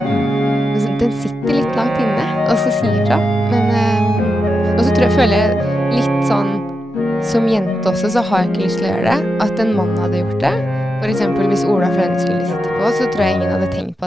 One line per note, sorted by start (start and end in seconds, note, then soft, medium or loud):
0.03 1.22 C#3 medium
0.03 1.47 C#3 soft
0.03 1.22 G#3 medium
0.03 1.45 C#4 soft
0.03 1.46 F4 soft
0.03 1.46 G#4 soft
0.03 1.18 F5 medium
1.42 2.79 D#3 medium
1.42 2.85 D#3 soft
1.42 2.79 F#3 medium
1.42 2.83 A#3 soft
1.42 2.84 F#4 soft
1.42 1.70 A#4 medium
1.68 2.14 C5 medium
2.15 2.36 C#5 medium
2.37 2.82 D#5 medium
2.80 4.21 G#2 medium
2.80 4.22 G#2 medium
2.80 5.59 C3 soft
2.80 4.17 G#3 medium
2.80 4.21 D#4 medium
2.80 4.16 G#4 medium
2.80 2.87 F5 medium
2.86 3.04 D#5 loud
3.05 3.50 F5 medium
3.51 3.73 F#5 loud
3.74 4.21 G#5 loud
4.16 5.60 F2 medium
4.16 5.58 G#3 medium
4.16 5.55 F4 medium
4.16 5.57 G#4 medium
4.16 4.42 C5 loud
4.20 5.60 F2 medium
4.20 5.56 G#3 medium
4.43 4.48 D#5 medium
4.47 4.85 C#5 medium
4.86 5.55 D#5 loud
5.55 6.78 C#3 medium
5.55 6.98 C#4 soft
5.55 6.98 F4 soft
5.55 6.99 G#4 soft
5.55 5.61 D#5 medium
5.59 7.00 C#3 medium
5.59 6.73 F3 medium
5.59 6.25 C#5 medium
6.94 8.37 D#3 soft
6.94 8.36 A#3 soft
6.94 8.36 D#4 soft
6.94 8.37 F#4 soft
6.94 7.62 A#4 medium
6.98 7.63 D#3 medium
6.98 7.63 F#3 medium
7.66 8.37 F#3 soft
7.66 8.34 F#3 soft
7.66 8.38 F#3 medium
7.66 7.72 D#5 medium
7.88 8.34 C#5 medium
8.32 9.71 F3 medium
8.32 9.00 G#3 soft
8.32 9.01 C4 soft
8.32 9.02 F4 soft
8.32 8.41 C5 medium
8.36 9.75 F3 soft
8.36 9.04 G#3 medium
8.58 9.03 A#4 medium
9.01 9.70 G#3 soft
9.01 9.75 G#3 medium
9.01 9.71 C4 soft
9.01 9.75 F4 soft
9.01 9.72 C5 medium
9.71 10.43 G#2 medium
9.71 11.13 G#2 soft
9.71 11.06 G#3 soft
9.71 11.12 C4 soft
9.71 11.11 C4 medium
9.71 11.13 D#4 soft
9.71 10.41 G#4 medium
10.42 11.11 C3 medium
10.42 11.13 C3 soft
10.42 10.68 C#5 medium
10.66 11.11 C5 medium
11.07 12.51 C#3 soft
11.07 11.75 G#3 soft
11.07 11.76 C#4 soft
11.07 11.77 F4 soft
11.11 11.79 C#3 medium
11.11 11.79 F4 medium
11.11 11.33 A#4 medium
11.33 11.79 G#4 medium
11.76 12.51 F3 soft
11.76 12.49 G#3 soft
11.76 12.49 C#4 soft
11.76 12.50 F4 soft
11.76 12.47 C#5 medium
11.80 12.51 F3 medium
11.80 12.51 F4 medium
12.46 13.81 D#3 soft
12.46 13.20 D#3 medium
12.46 13.81 F#4 soft
12.46 13.17 F#4 medium
12.46 13.81 A#4 soft
12.46 12.54 C5 medium
12.53 13.16 A#4 medium
13.16 13.81 F#2 medium
13.16 13.61 F#4 medium
13.16 13.39 D#5 medium
13.39 13.81 C#5 medium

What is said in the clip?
Mm. Den sitter litt langt inne og skal si ifra. Men eh, Og så tror jeg, føler jeg litt sånn Som jente også, så har jeg ikke lyst til å gjøre det. At en mann hadde gjort det. For eksempel hvis Ola Fløne skulle sitte på, så tror jeg ingen hadde tenkt på